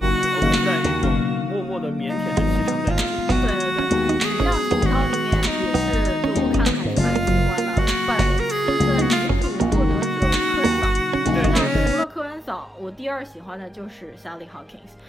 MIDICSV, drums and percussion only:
0, 0, Header, 1, 2, 480
1, 0, Start_track
1, 0, Tempo, 612245
1, 1863, Time_signature, 4, 2, 24, 8
1, 9442, End_track
2, 0, Start_track
2, 0, Title_t, "Drums"
2, 180, Note_on_c, 9, 42, 74
2, 258, Note_off_c, 9, 42, 0
2, 328, Note_on_c, 9, 36, 76
2, 328, Note_on_c, 9, 42, 52
2, 406, Note_off_c, 9, 36, 0
2, 406, Note_off_c, 9, 42, 0
2, 416, Note_on_c, 9, 39, 95
2, 419, Note_on_c, 9, 42, 74
2, 420, Note_on_c, 9, 38, 102
2, 494, Note_off_c, 9, 39, 0
2, 498, Note_off_c, 9, 38, 0
2, 498, Note_off_c, 9, 42, 0
2, 662, Note_on_c, 9, 42, 72
2, 663, Note_on_c, 9, 38, 59
2, 740, Note_off_c, 9, 42, 0
2, 741, Note_off_c, 9, 38, 0
2, 806, Note_on_c, 9, 42, 49
2, 807, Note_on_c, 9, 36, 83
2, 884, Note_off_c, 9, 42, 0
2, 886, Note_off_c, 9, 36, 0
2, 1858, Note_on_c, 9, 42, 64
2, 1861, Note_on_c, 9, 36, 100
2, 1936, Note_off_c, 9, 42, 0
2, 1939, Note_off_c, 9, 36, 0
2, 2103, Note_on_c, 9, 42, 72
2, 2181, Note_off_c, 9, 42, 0
2, 2250, Note_on_c, 9, 36, 85
2, 2251, Note_on_c, 9, 42, 52
2, 2329, Note_off_c, 9, 36, 0
2, 2329, Note_off_c, 9, 42, 0
2, 2341, Note_on_c, 9, 39, 95
2, 2344, Note_on_c, 9, 42, 67
2, 2345, Note_on_c, 9, 38, 107
2, 2420, Note_off_c, 9, 39, 0
2, 2422, Note_off_c, 9, 42, 0
2, 2423, Note_off_c, 9, 38, 0
2, 2583, Note_on_c, 9, 36, 98
2, 2586, Note_on_c, 9, 46, 72
2, 2587, Note_on_c, 9, 38, 62
2, 2662, Note_off_c, 9, 36, 0
2, 2665, Note_off_c, 9, 46, 0
2, 2666, Note_off_c, 9, 38, 0
2, 2732, Note_on_c, 9, 42, 49
2, 2811, Note_off_c, 9, 42, 0
2, 2825, Note_on_c, 9, 42, 73
2, 2903, Note_off_c, 9, 42, 0
2, 3064, Note_on_c, 9, 42, 84
2, 3142, Note_off_c, 9, 42, 0
2, 3208, Note_on_c, 9, 42, 55
2, 3287, Note_off_c, 9, 42, 0
2, 3299, Note_on_c, 9, 39, 87
2, 3301, Note_on_c, 9, 42, 81
2, 3302, Note_on_c, 9, 38, 113
2, 3306, Note_off_c, 9, 39, 0
2, 3306, Note_on_c, 9, 39, 86
2, 3380, Note_off_c, 9, 42, 0
2, 3381, Note_off_c, 9, 38, 0
2, 3385, Note_off_c, 9, 39, 0
2, 3451, Note_on_c, 9, 36, 95
2, 3529, Note_off_c, 9, 36, 0
2, 3544, Note_on_c, 9, 46, 77
2, 3623, Note_off_c, 9, 46, 0
2, 3690, Note_on_c, 9, 42, 48
2, 3769, Note_off_c, 9, 42, 0
2, 3782, Note_on_c, 9, 42, 67
2, 3783, Note_on_c, 9, 36, 104
2, 3861, Note_off_c, 9, 42, 0
2, 3862, Note_off_c, 9, 36, 0
2, 4027, Note_on_c, 9, 42, 69
2, 4106, Note_off_c, 9, 42, 0
2, 4171, Note_on_c, 9, 36, 86
2, 4173, Note_on_c, 9, 42, 54
2, 4250, Note_off_c, 9, 36, 0
2, 4252, Note_off_c, 9, 42, 0
2, 4261, Note_on_c, 9, 39, 93
2, 4264, Note_on_c, 9, 42, 70
2, 4265, Note_on_c, 9, 38, 113
2, 4339, Note_off_c, 9, 39, 0
2, 4343, Note_off_c, 9, 38, 0
2, 4343, Note_off_c, 9, 42, 0
2, 4507, Note_on_c, 9, 46, 72
2, 4586, Note_off_c, 9, 46, 0
2, 4650, Note_on_c, 9, 36, 89
2, 4652, Note_on_c, 9, 42, 48
2, 4728, Note_off_c, 9, 36, 0
2, 4731, Note_off_c, 9, 42, 0
2, 4744, Note_on_c, 9, 42, 75
2, 4822, Note_off_c, 9, 42, 0
2, 4983, Note_on_c, 9, 42, 80
2, 5062, Note_off_c, 9, 42, 0
2, 5128, Note_on_c, 9, 42, 58
2, 5129, Note_on_c, 9, 36, 105
2, 5207, Note_off_c, 9, 42, 0
2, 5208, Note_off_c, 9, 36, 0
2, 5219, Note_on_c, 9, 39, 93
2, 5222, Note_on_c, 9, 42, 88
2, 5223, Note_on_c, 9, 38, 117
2, 5226, Note_off_c, 9, 39, 0
2, 5226, Note_on_c, 9, 39, 87
2, 5301, Note_off_c, 9, 42, 0
2, 5302, Note_off_c, 9, 38, 0
2, 5304, Note_off_c, 9, 39, 0
2, 5461, Note_on_c, 9, 46, 79
2, 5539, Note_off_c, 9, 46, 0
2, 5609, Note_on_c, 9, 42, 51
2, 5687, Note_off_c, 9, 42, 0
2, 5701, Note_on_c, 9, 42, 68
2, 5702, Note_on_c, 9, 36, 98
2, 5779, Note_off_c, 9, 42, 0
2, 5781, Note_off_c, 9, 36, 0
2, 5944, Note_on_c, 9, 42, 74
2, 6022, Note_off_c, 9, 42, 0
2, 6090, Note_on_c, 9, 36, 90
2, 6090, Note_on_c, 9, 42, 52
2, 6168, Note_off_c, 9, 36, 0
2, 6169, Note_off_c, 9, 42, 0
2, 6178, Note_on_c, 9, 39, 92
2, 6181, Note_on_c, 9, 42, 79
2, 6182, Note_on_c, 9, 38, 113
2, 6183, Note_off_c, 9, 39, 0
2, 6183, Note_on_c, 9, 39, 94
2, 6259, Note_off_c, 9, 42, 0
2, 6260, Note_off_c, 9, 38, 0
2, 6261, Note_off_c, 9, 39, 0
2, 6421, Note_on_c, 9, 36, 103
2, 6422, Note_on_c, 9, 46, 72
2, 6423, Note_on_c, 9, 38, 64
2, 6499, Note_off_c, 9, 36, 0
2, 6500, Note_off_c, 9, 46, 0
2, 6501, Note_off_c, 9, 38, 0
2, 6568, Note_on_c, 9, 42, 52
2, 6646, Note_off_c, 9, 42, 0
2, 6661, Note_on_c, 9, 42, 71
2, 6740, Note_off_c, 9, 42, 0
2, 6903, Note_on_c, 9, 42, 78
2, 6982, Note_off_c, 9, 42, 0
2, 7049, Note_on_c, 9, 42, 60
2, 7127, Note_off_c, 9, 42, 0
2, 7140, Note_on_c, 9, 39, 90
2, 7141, Note_off_c, 9, 39, 0
2, 7141, Note_on_c, 9, 39, 90
2, 7143, Note_on_c, 9, 42, 86
2, 7144, Note_on_c, 9, 38, 123
2, 7219, Note_off_c, 9, 39, 0
2, 7222, Note_off_c, 9, 42, 0
2, 7223, Note_off_c, 9, 38, 0
2, 7290, Note_on_c, 9, 36, 97
2, 7368, Note_off_c, 9, 36, 0
2, 7382, Note_on_c, 9, 46, 74
2, 7461, Note_off_c, 9, 46, 0
2, 7531, Note_on_c, 9, 42, 52
2, 7610, Note_off_c, 9, 42, 0
2, 7622, Note_on_c, 9, 42, 70
2, 7623, Note_on_c, 9, 36, 111
2, 7701, Note_off_c, 9, 36, 0
2, 7701, Note_off_c, 9, 42, 0
2, 7863, Note_on_c, 9, 42, 71
2, 7941, Note_off_c, 9, 42, 0
2, 8010, Note_on_c, 9, 36, 80
2, 8011, Note_on_c, 9, 42, 49
2, 8089, Note_off_c, 9, 36, 0
2, 8089, Note_off_c, 9, 42, 0
2, 8099, Note_on_c, 9, 39, 90
2, 8100, Note_off_c, 9, 39, 0
2, 8100, Note_on_c, 9, 39, 89
2, 8103, Note_on_c, 9, 42, 76
2, 8104, Note_on_c, 9, 38, 115
2, 8179, Note_off_c, 9, 39, 0
2, 8182, Note_off_c, 9, 38, 0
2, 8182, Note_off_c, 9, 42, 0
2, 8346, Note_on_c, 9, 46, 73
2, 8425, Note_off_c, 9, 46, 0
2, 8491, Note_on_c, 9, 36, 94
2, 8494, Note_on_c, 9, 42, 49
2, 8570, Note_off_c, 9, 36, 0
2, 8572, Note_off_c, 9, 42, 0
2, 8586, Note_on_c, 9, 42, 81
2, 8664, Note_off_c, 9, 42, 0
2, 8825, Note_on_c, 9, 42, 80
2, 8903, Note_off_c, 9, 42, 0
2, 8971, Note_on_c, 9, 36, 102
2, 8971, Note_on_c, 9, 42, 60
2, 9049, Note_off_c, 9, 36, 0
2, 9049, Note_off_c, 9, 42, 0
2, 9062, Note_on_c, 9, 39, 89
2, 9064, Note_off_c, 9, 39, 0
2, 9064, Note_on_c, 9, 39, 86
2, 9065, Note_on_c, 9, 42, 85
2, 9066, Note_on_c, 9, 38, 115
2, 9142, Note_off_c, 9, 39, 0
2, 9143, Note_off_c, 9, 42, 0
2, 9144, Note_off_c, 9, 38, 0
2, 9211, Note_on_c, 9, 36, 96
2, 9289, Note_off_c, 9, 36, 0
2, 9306, Note_on_c, 9, 46, 80
2, 9384, Note_off_c, 9, 46, 0
2, 9442, End_track
0, 0, End_of_file